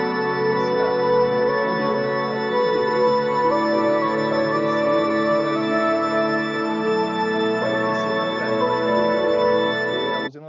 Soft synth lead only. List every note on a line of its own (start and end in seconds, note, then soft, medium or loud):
0.00 0.52 A4 medium
0.50 1.49 B4 medium
1.48 2.26 C#5 medium
2.50 3.52 B4 loud
3.50 4.03 D5 loud
4.01 4.54 C#5 medium
4.52 5.57 D5 loud
5.55 6.33 E5 loud
6.57 7.63 A4 loud
7.62 8.62 C#5 loud
8.60 10.14 B4 medium